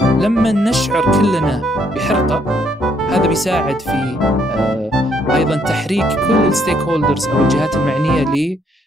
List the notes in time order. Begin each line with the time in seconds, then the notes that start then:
0.00 C2 C3 E3 G3 C4 E4 G4
0.04 D5
0.20 C5
0.35 G1 G2 C4 E4 G4 D5
0.55 E5
0.70 C2 C3 C4 E4 G4 C5
0.90 B4
1.06 G1 G2 D3 G3 B3 D4 G4
1.26 B4
1.40 D2 D3 B3 D4 G4 A4
1.62 B4
1.75 G1 G2 B3 D4 G4
1.79 E5
1.91 C2 E5
1.95 B1 D5
2.02 C2 C#2
2.10 D2 D3 A3 C4 D4 F#4 C5
2.30 B4
2.45 A1 A2 C4 D4 F#4
2.49 C5
2.65 D5
2.80 D2 D3 C4 D4 F#4 B4
2.98 F1 E2 A4
3.07 F2 F#2
3.14 G1 G2 D3 G3 B3 D4 G4
3.34 A4
3.50 D2 D3 B3 D4 G4
3.69 A4
3.85 G1 G2 B3 D4 G4 G5
4.02 A1 A#1 F5
4.11 A#1
4.15 B1
4.20 C2 C3 D3 G3 C4 D4 E4 E5
4.38 D5
4.55 G1 G2 C4 D4 E4 E5
4.92 C2 C3 C4 D4 E4 A5
5.11 B1 C2 G5
5.19 C2
5.23 C#2 D2 D3 A3 C4 D4 F#4
5.27 D2 C4 F#4 F#5
5.46 E5
5.61 A1 A2 C4 D4 F#4 F#5
5.96 D2 D3 C4 D4 F#4 E5
6.16 F1 E2 D5
6.22 F2
6.27 G1 F#2 G2 D3 G3 B3 G4
6.32 G1 B3 D4 G4
6.51 C5
6.66 D2 D3 B3 D4 G4
6.89 C5
7.01 G1 G2 B3 D4 G4 B4
7.22 A1 A#1 C5
7.28 A#1 B1
7.35 C2 C3 E3 G3 C4 E4 G4
7.72 G1 G2 C4 E4 G4
8.07 C2 C3 C4 E4 F4 G4
8.25 E4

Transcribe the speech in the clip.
لما نشعر كلنا بحرقة هذا بيساعد في أيضا تحريك كل ال stakeholders أو الجهات المعنية